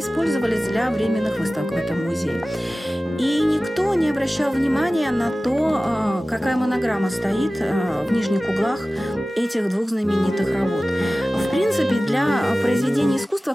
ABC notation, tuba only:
X:1
M:9/8
L:1/16
Q:3/8=108
K:Ab
V:1 name="Tuba" clef=bass
E,,4 B,,,4 E,,4 B,,,6 | B,,,4 F,,4 B,,,4 F,,6 | A,,,4 E,,4 A,,,4 E,,6 | A,,,4 E,,4 A,,,4 E,,6 |
E,,4 B,,,4 E,,4 B,,,6 | A,,,4 E,,4 C,, z8 z | [K:Fm] F,,4 C,,4 F,,4 C,,6 | G,,4 D,4 G,,4 D,6 |]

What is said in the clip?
использовались для временных выставок в этом музее. И никто не обращал внимания на то, какая монограмма стоит в нижних углах этих двух знаменитых работ. В принципе, для произведений искусства,